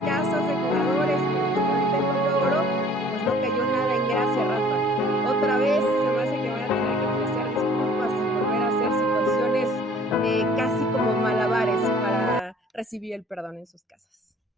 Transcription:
Already playing: grand piano A1 A2 F#3 A3 C#4 G#4, string section C#3 A3 F#4 G#4, flugelhorn E4
0.70 grand piano F#3 A3 C#4 D#4, flugelhorn F#4
1.55 grand piano F#3 A3 C#4 G#4, flugelhorn G#4
1.98 grand piano F#3 A3 C#4 G#4, flugelhorn C#5
2.41 grand piano F#3 A3 C#4 B4
3.26 grand piano G#1 G#2 G#3 C4 D#4 C5, string section C3 G#3 D#4, flugelhorn C5
4.12 grand piano G#3 C4 D#4 C5, flugelhorn G#4
4.35 flugelhorn F#4
4.57 flugelhorn G#4
4.97 grand piano G#3 C4 D#4 F#4, flugelhorn G#4
5.41 grand piano G#3 C4 D#4 G#4
5.65 flugelhorn C5
5.83 grand piano G#3 C4 D#4 C5
6.69 grand piano G#1 G#2 G#3 C4 D#4 F#4, flugelhorn D#4
7.55 grand piano G#3 C4 D#4 C5, flugelhorn F#4
8.40 grand piano G#3 C4 D#4 C5, flugelhorn G#4
8.83 grand piano G#3 C4 D#4 C5
8.88 flugelhorn C5
9.26 grand piano G#3 C4 D#4 G#4
10.11 grand piano A1 A2 A3 B3 E4 B4, string section B2 A3 E4 A4
10.15 flugelhorn E4
10.97 grand piano A3 B3 E4 B4, flugelhorn F#4
11.83 grand piano A3 B3 E4 B4, flugelhorn E4
12.27 grand piano A3 B3 E4 B4, flugelhorn B4

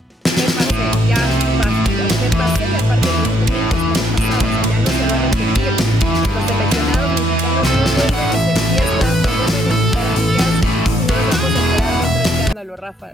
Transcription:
0.25 snare
0.37 snare
0.48 snare
0.60 snare
0.69 picked electric bass A1, overdriven electric guitar A2, analog synth pad A3 E4 B4, kick, ride
0.93 picked electric bass A1, overdriven electric guitar A2, ride
1.16 picked electric bass C2, overdriven electric guitar C3, snare, ride
1.30 snare
1.41 ride
1.63 picked electric bass A1, overdriven electric guitar A2, kick, ride
1.86 picked electric bass G2, overdriven electric guitar G3, kick, ride
2.09 picked electric bass A1, overdriven electric guitar A2, snare, ride
2.32 picked electric bass E2, overdriven electric guitar E3, kick, ride
2.46 snare
2.56 picked electric bass G2, overdriven electric guitar G3, kick, ride
2.79 picked electric bass A1, overdriven electric guitar A2, ride
3.01 picked electric bass E2, overdriven electric guitar E3, snare, ride
3.15 snare
3.24 picked electric bass A1, overdriven electric guitar A2, ride
3.47 picked electric bass A1, overdriven electric guitar A2, kick, ride
3.71 picked electric bass E2, overdriven electric guitar E3, kick, ride
3.94 picked electric bass A1, overdriven electric guitar A2, snare, ride
4.17 picked electric bass A1, overdriven electric guitar A2, kick, ride
4.30 snare
4.40 picked electric bass A1, overdriven electric guitar A2, kick, ride
4.64 picked electric bass A1, overdriven electric guitar A2, ride
4.86 picked electric bass C2, overdriven electric guitar C3, snare, ride
5.09 ride
5.32 picked electric bass A1, overdriven electric guitar A2, kick, ride
5.55 picked electric bass G2, overdriven electric guitar G3, kick, ride
5.78 picked electric bass A1, overdriven electric guitar A2, snare, ride
6.01 picked electric bass E2, overdriven electric guitar E3, kick, ride
6.14 snare
6.25 picked electric bass G1, overdriven electric guitar G2, kick, ride
6.48 ride
6.71 picked electric bass D2, overdriven electric guitar D3, snare, ride
6.84 snare
6.94 picked electric bass E2, overdriven electric guitar E3, kick, ride
7.17 ride
7.39 ride
7.62 picked electric bass C2, overdriven electric guitar C3, snare
7.67 lead electric guitar A4
7.74 mid tom
7.86 snare
7.97 snare
8.08 picked electric bass A1, overdriven electric guitar A2 E3 A3, kick, open hi-hat
8.13 lead electric guitar F#5
8.32 overdriven electric guitar A2 E3, lead electric guitar E5, open hi-hat
8.54 picked electric bass A1, overdriven electric guitar A2 E3, snare, open hi-hat
8.78 picked electric bass E1, overdriven electric guitar A2 E3 A3, lead electric guitar C#5, kick, open hi-hat
9.01 picked electric bass A1, overdriven electric guitar A2 E3, lead electric guitar B4, kick, open hi-hat
9.24 picked electric bass A1, overdriven electric guitar A2 E3 A3, lead electric guitar A4, kick, open hi-hat
9.46 picked electric bass A1, overdriven electric guitar A2 E3, snare, open hi-hat
9.69 picked electric bass A1, overdriven electric guitar A2 E3, lead electric guitar A4, open hi-hat
9.92 picked electric bass A1, overdriven electric guitar A2 E3 A3, kick, open hi-hat
10.14 picked electric bass A1, overdriven electric guitar A2 E3, open hi-hat
10.38 picked electric bass A1, overdriven electric guitar A2 E3, snare, open hi-hat
10.62 picked electric bass A1, overdriven electric guitar A2 E3 A3, kick, open hi-hat
10.85 picked electric bass A1, overdriven electric guitar A2 E3, kick, open hi-hat
11.08 picked electric bass A1, overdriven electric guitar A2 E3 A3, kick, open hi-hat
11.31 picked electric bass D#2, overdriven electric guitar A2 E3, lead electric guitar G#4, snare, open hi-hat
11.55 picked electric bass E1, overdriven electric guitar E2 B2 E3, open hi-hat
11.78 picked electric bass E1, overdriven electric guitar E2 B2 E3, lead electric guitar F#5, kick, open hi-hat
12.01 overdriven electric guitar E2 B2, lead electric guitar E5, open hi-hat
12.24 picked electric bass E1, overdriven electric guitar E2 B2, snare, open hi-hat
12.47 picked electric bass B1, overdriven electric guitar E2 B2 E3, kick, open hi-hat

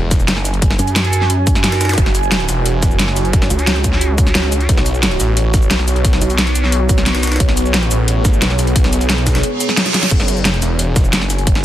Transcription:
Already playing: detuned saw bass E1, ambient pad F#4 C#5 G#5, impact
0.11 kick, snare, closed hi-hat, shaker
0.20 shaker
0.28 detuned saw bass F#1, snare, closed hi-hat
0.37 snare
0.45 snare, closed hi-hat, shaker
0.54 closed hi-hat
0.62 kick, closed hi-hat
0.71 snare
0.79 wobble bass F#2, closed hi-hat, shaker
0.88 closed hi-hat, shaker
0.96 snare, closed hi-hat
1.04 closed hi-hat
1.13 closed hi-hat, shaker
1.21 snare
1.30 closed hi-hat
1.47 kick, closed hi-hat, shaker
1.55 snare, shaker
1.64 snare, closed hi-hat
1.72 snare, closed hi-hat
1.81 snare, closed hi-hat, shaker
1.85 snare, closed hi-hat
1.89 snare, closed hi-hat, zap
1.93 snare, closed hi-hat
1.98 detuned saw bass F#1, kick, closed hi-hat
2.06 snare
2.15 closed hi-hat, shaker
2.23 shaker
2.32 snare, closed hi-hat
2.40 closed hi-hat
2.49 detuned saw bass E1, snare, closed hi-hat, shaker
2.66 closed hi-hat
2.83 kick, snare, closed hi-hat, shaker
2.91 shaker
2.99 detuned saw bass F#1, snare, closed hi-hat
3.08 snare
3.16 snare, closed hi-hat, shaker
3.25 closed hi-hat
3.33 kick, closed hi-hat
3.42 snare
3.50 wobble bass C#2, closed hi-hat, shaker
3.59 closed hi-hat, shaker
3.67 snare, closed hi-hat
3.76 closed hi-hat
3.84 kick, closed hi-hat, shaker
3.93 snare
4.01 closed hi-hat
4.18 kick, closed hi-hat, shaker
4.27 snare, shaker
4.35 snare, closed hi-hat
4.44 snare
4.52 closed hi-hat, shaker
4.61 closed hi-hat
4.69 detuned saw bass B1, ambient pad B3, kick, closed hi-hat
4.77 snare
4.86 closed hi-hat, shaker
4.94 shaker
5.03 snare, closed hi-hat
5.11 closed hi-hat
5.20 detuned saw bass A1, snare, closed hi-hat, shaker
5.37 closed hi-hat
5.54 kick, snare, closed hi-hat, shaker
5.62 shaker
5.71 detuned saw bass B1, snare, closed hi-hat
5.79 snare
5.88 snare, closed hi-hat, shaker
5.96 closed hi-hat
6.05 kick, closed hi-hat
6.13 snare
6.21 wobble bass B1, closed hi-hat, shaker
6.30 closed hi-hat, shaker
6.38 snare, closed hi-hat
6.47 closed hi-hat
6.55 closed hi-hat, shaker
6.64 snare
6.72 closed hi-hat
6.89 kick, closed hi-hat, shaker
6.98 snare, shaker
7.06 snare, closed hi-hat
7.15 snare, closed hi-hat
7.23 snare, closed hi-hat, shaker
7.27 snare, closed hi-hat
7.32 snare, closed hi-hat
7.36 snare, closed hi-hat
7.40 detuned saw bass B1, ambient pad G#4, kick, closed hi-hat
7.49 snare
7.57 closed hi-hat, shaker
7.66 shaker
7.74 snare, closed hi-hat
7.83 closed hi-hat
7.91 detuned saw bass A1, closed hi-hat, shaker
8.08 closed hi-hat
8.25 kick, snare, closed hi-hat, shaker
8.33 shaker
8.42 detuned saw bass B1, snare, closed hi-hat
8.50 snare
8.59 snare, closed hi-hat, shaker
8.67 closed hi-hat
8.76 kick, closed hi-hat
8.84 snare
8.93 detuned saw bass B1, closed hi-hat, shaker
9.01 closed hi-hat, shaker
9.10 snare, closed hi-hat
9.18 closed hi-hat
9.27 kick, snare, closed hi-hat, shaker
9.35 snare, closed hi-hat
9.43 closed hi-hat, reverse cymbal
9.60 closed hi-hat, shaker
9.69 snare, shaker
9.77 snare, closed hi-hat
9.86 snare, closed hi-hat
9.94 snare, closed hi-hat, shaker
10.03 snare, closed hi-hat
10.11 detuned saw bass F#1, ambient pad F#4 C#5 G#5, kick, closed hi-hat, crash
10.20 snare
10.28 closed hi-hat, shaker
10.37 shaker
10.45 snare, closed hi-hat
10.54 closed hi-hat
10.62 detuned saw bass E1, snare, closed hi-hat, shaker
10.79 closed hi-hat
10.96 kick, snare, closed hi-hat, shaker
11.05 shaker
11.13 detuned saw bass F#1, snare, closed hi-hat
11.21 snare
11.30 snare, closed hi-hat, shaker
11.38 closed hi-hat
11.47 kick, closed hi-hat
11.55 snare

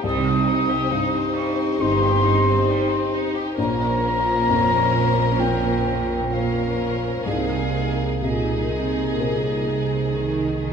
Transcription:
0.03 felt piano C2, double bass section C2, cello section C3, violin section G3 C5, french horn section C4 G4, viola section D#4, flute D#6
0.28 violin section C4
0.48 violin section D#4
0.70 violin section G4
0.91 felt piano G2, violin section D#4
1.15 violin section C4
1.35 violin section G3, flute C#6
1.56 violin section C4
1.78 double bass section G1, cello section G2, felt piano C4 D#4 G4, violin section D#4, flute C6
2.01 violin section G4
2.23 violin section D#4
2.46 violin section C4
2.68 violin section G3
2.90 violin section C4
3.13 violin section D#4
3.35 violin section G4
3.57 felt piano A#1, double bass section A#1, cello section A#2, viola section C#4, french horn section F4 C5, violin section A#4 C5, flute A#5
4.49 felt piano F2
5.39 felt piano C4 F4 A#4, flute G5
6.31 viola section C#4, french horn section F4 C5, violin section A#4 C5, flute F5
7.25 felt piano C2, double bass section C2, cello section C3, french horn section A#3 G#4, viola section D#4, violin section G#4 A#4, flute F5
8.22 cello section A#2, felt piano C3, french horn section A#3 G#4, viola section D#4, violin section G#4 A#4, flute D#5
8.70 cello section C3
9.19 cello section A#2, felt piano C4 G#4 A#4
9.68 cello section C3
10.16 cello section D#3
10.63 cello section D#3

